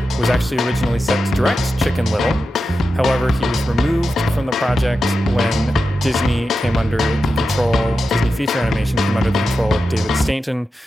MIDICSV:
0, 0, Header, 1, 3, 480
1, 0, Start_track
1, 0, Tempo, 493421
1, 1770, Time_signature, 4, 2, 24, 8
1, 10034, End_track
2, 0, Start_track
2, 0, Title_t, "Fingered electric bass"
2, 0, Program_c, 0, 33
2, 0, Note_on_c, 0, 36, 90
2, 170, Note_off_c, 0, 36, 0
2, 226, Note_on_c, 0, 34, 75
2, 431, Note_off_c, 0, 34, 0
2, 700, Note_on_c, 0, 36, 76
2, 1002, Note_off_c, 0, 36, 0
2, 1051, Note_on_c, 0, 43, 71
2, 1464, Note_off_c, 0, 43, 0
2, 1533, Note_on_c, 0, 36, 79
2, 1738, Note_off_c, 0, 36, 0
2, 1765, Note_on_c, 0, 41, 86
2, 2084, Note_off_c, 0, 41, 0
2, 2131, Note_on_c, 0, 38, 67
2, 2340, Note_off_c, 0, 38, 0
2, 2617, Note_on_c, 0, 41, 72
2, 2919, Note_off_c, 0, 41, 0
2, 2964, Note_on_c, 0, 36, 82
2, 3378, Note_off_c, 0, 36, 0
2, 3450, Note_on_c, 0, 37, 80
2, 3655, Note_off_c, 0, 37, 0
2, 3681, Note_on_c, 0, 36, 81
2, 4001, Note_off_c, 0, 36, 0
2, 4060, Note_on_c, 0, 33, 69
2, 4264, Note_off_c, 0, 33, 0
2, 4555, Note_on_c, 0, 36, 74
2, 4849, Note_off_c, 0, 36, 0
2, 4892, Note_on_c, 0, 43, 81
2, 5303, Note_off_c, 0, 43, 0
2, 5373, Note_on_c, 0, 38, 78
2, 5576, Note_off_c, 0, 38, 0
2, 5600, Note_on_c, 0, 31, 91
2, 5920, Note_off_c, 0, 31, 0
2, 5975, Note_on_c, 0, 29, 67
2, 6181, Note_off_c, 0, 29, 0
2, 6459, Note_on_c, 0, 31, 75
2, 6760, Note_off_c, 0, 31, 0
2, 6808, Note_on_c, 0, 38, 85
2, 7222, Note_off_c, 0, 38, 0
2, 7287, Note_on_c, 0, 31, 76
2, 7494, Note_off_c, 0, 31, 0
2, 7522, Note_on_c, 0, 36, 86
2, 7842, Note_off_c, 0, 36, 0
2, 7898, Note_on_c, 0, 34, 68
2, 8104, Note_off_c, 0, 34, 0
2, 8386, Note_on_c, 0, 36, 72
2, 8686, Note_off_c, 0, 36, 0
2, 8735, Note_on_c, 0, 43, 85
2, 9147, Note_off_c, 0, 43, 0
2, 9206, Note_on_c, 0, 36, 72
2, 9415, Note_off_c, 0, 36, 0
2, 9446, Note_on_c, 0, 41, 79
2, 9766, Note_off_c, 0, 41, 0
2, 9808, Note_on_c, 0, 38, 70
2, 10020, Note_off_c, 0, 38, 0
2, 10034, End_track
3, 0, Start_track
3, 0, Title_t, "Drums"
3, 97, Note_on_c, 9, 42, 38
3, 194, Note_off_c, 9, 42, 0
3, 226, Note_on_c, 9, 37, 59
3, 323, Note_off_c, 9, 37, 0
3, 332, Note_on_c, 9, 36, 84
3, 430, Note_off_c, 9, 36, 0
3, 568, Note_on_c, 9, 37, 66
3, 568, Note_on_c, 9, 42, 47
3, 665, Note_off_c, 9, 37, 0
3, 665, Note_off_c, 9, 42, 0
3, 810, Note_on_c, 9, 36, 75
3, 908, Note_off_c, 9, 36, 0
3, 1053, Note_on_c, 9, 37, 64
3, 1053, Note_on_c, 9, 42, 41
3, 1151, Note_off_c, 9, 37, 0
3, 1151, Note_off_c, 9, 42, 0
3, 1289, Note_on_c, 9, 36, 71
3, 1387, Note_off_c, 9, 36, 0
3, 1415, Note_on_c, 9, 37, 59
3, 1513, Note_off_c, 9, 37, 0
3, 1527, Note_on_c, 9, 42, 43
3, 1625, Note_off_c, 9, 42, 0
3, 1763, Note_on_c, 9, 37, 67
3, 1766, Note_on_c, 9, 36, 89
3, 1860, Note_off_c, 9, 37, 0
3, 1863, Note_off_c, 9, 36, 0
3, 2002, Note_on_c, 9, 42, 40
3, 2099, Note_off_c, 9, 42, 0
3, 2133, Note_on_c, 9, 37, 56
3, 2230, Note_off_c, 9, 37, 0
3, 2245, Note_on_c, 9, 36, 74
3, 2342, Note_off_c, 9, 36, 0
3, 2483, Note_on_c, 9, 37, 71
3, 2483, Note_on_c, 9, 42, 51
3, 2580, Note_off_c, 9, 37, 0
3, 2580, Note_off_c, 9, 42, 0
3, 2724, Note_on_c, 9, 36, 71
3, 2821, Note_off_c, 9, 36, 0
3, 2958, Note_on_c, 9, 37, 61
3, 2958, Note_on_c, 9, 42, 49
3, 3055, Note_off_c, 9, 37, 0
3, 3055, Note_off_c, 9, 42, 0
3, 3204, Note_on_c, 9, 36, 80
3, 3301, Note_off_c, 9, 36, 0
3, 3333, Note_on_c, 9, 37, 62
3, 3430, Note_off_c, 9, 37, 0
3, 3441, Note_on_c, 9, 42, 47
3, 3538, Note_off_c, 9, 42, 0
3, 3680, Note_on_c, 9, 37, 67
3, 3681, Note_on_c, 9, 36, 84
3, 3777, Note_off_c, 9, 37, 0
3, 3778, Note_off_c, 9, 36, 0
3, 3920, Note_on_c, 9, 42, 38
3, 4017, Note_off_c, 9, 42, 0
3, 4049, Note_on_c, 9, 37, 57
3, 4146, Note_off_c, 9, 37, 0
3, 4159, Note_on_c, 9, 36, 78
3, 4257, Note_off_c, 9, 36, 0
3, 4399, Note_on_c, 9, 37, 60
3, 4399, Note_on_c, 9, 42, 46
3, 4496, Note_off_c, 9, 37, 0
3, 4496, Note_off_c, 9, 42, 0
3, 4642, Note_on_c, 9, 36, 76
3, 4739, Note_off_c, 9, 36, 0
3, 4882, Note_on_c, 9, 37, 65
3, 4882, Note_on_c, 9, 42, 42
3, 4980, Note_off_c, 9, 37, 0
3, 4980, Note_off_c, 9, 42, 0
3, 5120, Note_on_c, 9, 36, 72
3, 5217, Note_off_c, 9, 36, 0
3, 5242, Note_on_c, 9, 37, 60
3, 5339, Note_off_c, 9, 37, 0
3, 5362, Note_on_c, 9, 42, 48
3, 5459, Note_off_c, 9, 42, 0
3, 5598, Note_on_c, 9, 37, 68
3, 5602, Note_on_c, 9, 36, 91
3, 5696, Note_off_c, 9, 37, 0
3, 5699, Note_off_c, 9, 36, 0
3, 5845, Note_on_c, 9, 42, 43
3, 5943, Note_off_c, 9, 42, 0
3, 5975, Note_on_c, 9, 37, 65
3, 6072, Note_off_c, 9, 37, 0
3, 6083, Note_on_c, 9, 36, 85
3, 6180, Note_off_c, 9, 36, 0
3, 6323, Note_on_c, 9, 37, 67
3, 6323, Note_on_c, 9, 42, 50
3, 6420, Note_off_c, 9, 37, 0
3, 6420, Note_off_c, 9, 42, 0
3, 6564, Note_on_c, 9, 36, 71
3, 6662, Note_off_c, 9, 36, 0
3, 6802, Note_on_c, 9, 37, 58
3, 6802, Note_on_c, 9, 42, 43
3, 6899, Note_off_c, 9, 37, 0
3, 6899, Note_off_c, 9, 42, 0
3, 7042, Note_on_c, 9, 36, 82
3, 7139, Note_off_c, 9, 36, 0
3, 7174, Note_on_c, 9, 37, 62
3, 7271, Note_off_c, 9, 37, 0
3, 7290, Note_on_c, 9, 42, 50
3, 7387, Note_off_c, 9, 42, 0
3, 7525, Note_on_c, 9, 36, 84
3, 7528, Note_on_c, 9, 37, 72
3, 7622, Note_off_c, 9, 36, 0
3, 7625, Note_off_c, 9, 37, 0
3, 7764, Note_on_c, 9, 42, 45
3, 7861, Note_off_c, 9, 42, 0
3, 7888, Note_on_c, 9, 37, 60
3, 7986, Note_off_c, 9, 37, 0
3, 8001, Note_on_c, 9, 36, 86
3, 8098, Note_off_c, 9, 36, 0
3, 8246, Note_on_c, 9, 37, 60
3, 8246, Note_on_c, 9, 42, 49
3, 8343, Note_off_c, 9, 37, 0
3, 8343, Note_off_c, 9, 42, 0
3, 8483, Note_on_c, 9, 36, 79
3, 8580, Note_off_c, 9, 36, 0
3, 8729, Note_on_c, 9, 37, 60
3, 8729, Note_on_c, 9, 42, 43
3, 8826, Note_off_c, 9, 37, 0
3, 8826, Note_off_c, 9, 42, 0
3, 8963, Note_on_c, 9, 36, 67
3, 9060, Note_off_c, 9, 36, 0
3, 9092, Note_on_c, 9, 37, 63
3, 9189, Note_off_c, 9, 37, 0
3, 9204, Note_on_c, 9, 42, 42
3, 9302, Note_off_c, 9, 42, 0
3, 9446, Note_on_c, 9, 36, 86
3, 9455, Note_on_c, 9, 37, 67
3, 9544, Note_off_c, 9, 36, 0
3, 9552, Note_off_c, 9, 37, 0
3, 9693, Note_on_c, 9, 42, 35
3, 9790, Note_off_c, 9, 42, 0
3, 9817, Note_on_c, 9, 37, 57
3, 9915, Note_off_c, 9, 37, 0
3, 9927, Note_on_c, 9, 36, 75
3, 10024, Note_off_c, 9, 36, 0
3, 10034, End_track
0, 0, End_of_file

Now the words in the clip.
was actually originally set to direct Chicken Little. However, he was removed from the project when Disney came under the control, Disney feature animation came under the control of David Stainton,